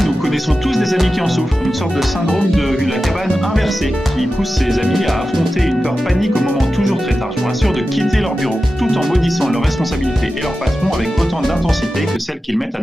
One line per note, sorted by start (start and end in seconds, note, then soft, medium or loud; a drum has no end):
0.00 1.48 D4 medium
0.00 0.11 F#4 loud
0.00 5.55 F#4 medium
0.00 1.48 B4 medium
0.12 closed hi-hat medium
0.24 0.35 B2 medium
0.24 1.42 F#4 loud
0.24 closed hi-hat medium
0.37 closed hi-hat medium
0.50 0.70 B1 medium
0.50 kick loud
0.50 closed hi-hat medium
0.63 closed hi-hat medium
0.76 0.86 B2 medium
0.76 closed hi-hat medium
0.88 closed hi-hat medium
1.00 1.11 B1 loud
1.00 kick loud
1.00 clap loud
1.00 closed hi-hat medium
1.14 closed hi-hat medium
1.26 1.47 B2 loud
1.26 closed hi-hat medium
1.39 closed hi-hat medium
1.51 1.62 F#1 loud
1.51 4.54 A3 medium
1.51 3.53 C#4 medium
1.51 4.54 E4 medium
1.51 1.76 A4 loud
1.51 3.53 C#5 medium
1.51 kick loud
1.51 closed hi-hat medium
1.65 high tom medium
1.77 1.97 F#2 medium
1.77 closed hi-hat medium
1.89 2.14 F#4 loud
1.89 closed hi-hat medium
2.03 2.13 F#1 loud
2.03 kick medium
2.03 clap loud
2.03 closed hi-hat medium
2.15 closed hi-hat soft
2.28 2.38 F#2 medium
2.28 2.44 A4 medium
2.28 closed hi-hat loud
2.41 closed hi-hat medium
2.53 2.74 F#1 medium
2.53 2.78 C#5 loud
2.53 kick loud
2.53 closed hi-hat medium
2.53 high tom medium
2.66 closed hi-hat medium
2.79 2.89 F#2 medium
2.79 closed hi-hat loud
2.92 3.16 A4 loud
2.92 closed hi-hat medium
3.04 3.15 F#1 loud
3.04 kick medium
3.04 clap loud
3.04 closed hi-hat medium
3.17 closed hi-hat medium
3.30 3.50 F#2 medium
3.30 3.46 C#5 medium
3.30 closed hi-hat medium
3.30 high tom medium
3.43 closed hi-hat medium
3.55 3.66 D2 loud
3.55 4.56 D4 medium
3.55 3.80 B4 loud
3.55 4.56 D5 medium
3.55 kick loud
3.55 closed hi-hat medium
3.68 clap soft
3.68 closed hi-hat medium
3.68 high tom medium
3.81 4.01 D1 medium
3.81 closed hi-hat medium
3.93 4.18 A4 loud
3.93 closed hi-hat medium
4.06 4.16 D2 loud
4.06 kick loud
4.06 clap loud
4.06 closed hi-hat medium
4.19 closed hi-hat medium
4.19 high tom medium
4.31 4.42 D1 medium
4.31 5.48 F#4 loud
4.31 closed hi-hat medium
4.45 closed hi-hat medium
4.57 4.77 F#1 medium
4.57 5.58 A#3 medium
4.57 5.58 C#4 medium
4.57 5.58 E4 medium
4.57 5.58 C#5 medium
4.57 kick loud
4.57 snare medium
4.57 closed hi-hat medium
4.69 snare medium
4.69 closed hi-hat medium
4.83 4.93 F#2 medium
4.83 closed hi-hat loud
4.94 snare medium
4.94 closed hi-hat medium
5.08 5.18 F#1 loud
5.08 kick medium
5.08 snare medium
5.08 clap loud
5.08 closed hi-hat medium
5.21 closed hi-hat medium
5.33 5.43 F#2 loud
5.33 snare medium
5.33 closed hi-hat medium
5.45 snare medium
5.45 closed hi-hat medium
5.59 5.69 B1 loud
5.59 12.16 A3 medium
5.59 7.60 B3 medium
5.59 7.60 D4 medium
5.59 5.83 F#4 loud
5.59 9.61 F#4 medium
5.59 7.60 B4 medium
5.59 kick loud
5.59 snare soft
5.59 closed hi-hat medium
5.71 high tom medium
5.84 6.04 B2 medium
5.84 closed hi-hat medium
5.97 6.21 D4 medium
5.97 snare soft
5.97 closed hi-hat medium
6.09 6.20 B1 loud
6.09 kick loud
6.09 closed hi-hat loud
6.22 closed hi-hat soft
6.35 6.45 B2 medium
6.35 6.51 F#4 medium
6.35 snare medium
6.35 closed hi-hat loud
6.48 closed hi-hat medium
6.60 6.81 B1 medium
6.60 6.85 A4 medium
6.60 kick loud
6.60 snare medium
6.60 closed hi-hat medium
6.60 high tom medium
6.73 closed hi-hat medium
6.86 6.96 B2 medium
6.86 closed hi-hat medium
6.99 7.23 F#4 medium
6.99 closed hi-hat medium
7.11 7.21 B1 medium
7.11 kick loud
7.11 closed hi-hat medium
7.36 7.57 B2 medium
7.36 7.53 A4 medium
7.36 snare medium
7.36 closed hi-hat loud
7.36 high tom medium
7.49 closed hi-hat medium
7.62 7.72 C#2 loud
7.62 9.63 C#4 medium
7.62 7.86 A4 loud
7.62 kick loud
7.62 snare medium
7.62 closed hi-hat medium
7.74 high tom medium
7.87 8.08 C#3 medium
7.87 closed hi-hat medium
8.00 8.24 F#4 medium
8.00 closed hi-hat medium
8.13 8.23 C#2 loud
8.13 kick loud
8.13 closed hi-hat medium
8.26 closed hi-hat medium
8.26 high tom medium
8.38 8.48 C#3 medium
8.38 9.55 F#4 loud
8.38 snare medium
8.38 closed hi-hat medium
8.51 closed hi-hat medium
8.63 8.84 C#2 medium
8.63 kick loud
8.63 snare medium
8.63 closed hi-hat medium
8.76 closed hi-hat medium
8.89 8.99 C#3 medium
8.89 closed hi-hat medium
9.02 snare medium
9.02 closed hi-hat medium
9.14 9.25 C#2 loud
9.14 kick loud
9.14 closed hi-hat medium
9.27 closed hi-hat medium
9.40 9.60 C#3 medium
9.40 snare medium
9.40 closed hi-hat medium
9.53 closed hi-hat medium
9.64 9.75 D2 loud
9.64 11.67 D4 medium
9.64 11.67 E4 medium
9.64 11.67 F#4 medium
9.64 9.90 A4 loud
9.64 11.67 D5 medium
9.64 kick loud
9.64 snare medium
9.64 closed hi-hat medium
9.78 high tom medium
9.91 10.11 D1 medium
9.91 snare medium
9.91 closed hi-hat medium
10.04 10.28 F#4 loud
10.04 closed hi-hat medium
10.16 10.26 D2 loud
10.16 kick loud
10.16 snare medium
10.16 closed hi-hat medium
10.29 closed hi-hat medium
10.41 10.52 D1 medium
10.41 10.58 A4 medium
10.41 snare medium
10.41 closed hi-hat medium
10.54 closed hi-hat medium
10.67 10.87 D2 medium
10.67 10.91 C#5 loud
10.67 kick loud
10.67 snare medium
10.67 closed hi-hat loud
10.67 high tom medium
10.80 closed hi-hat medium
10.92 11.03 D1 medium
10.92 snare medium
10.92 closed hi-hat medium
11.05 11.29 A4 medium
11.05 closed hi-hat medium
11.18 11.28 D2 medium
11.18 kick loud
11.18 snare medium
11.18 closed hi-hat medium
11.43 11.64 D1 loud
11.43 11.59 C#5 medium
11.43 snare medium
11.43 closed hi-hat medium
11.43 high tom medium
11.56 closed hi-hat medium
11.69 11.79 G1 loud
11.69 12.16 B3 medium
11.69 12.16 D4 medium
11.69 12.16 G4 medium
11.69 12.16 B4 medium
11.69 11.93 D5 loud
11.69 kick loud
11.69 snare medium
11.69 closed hi-hat medium
11.82 snare medium
11.82 high tom medium
11.94 12.14 G2 medium
11.94 snare medium
11.94 closed hi-hat medium
12.07 12.16 A4 loud
12.07 snare medium
12.07 closed hi-hat medium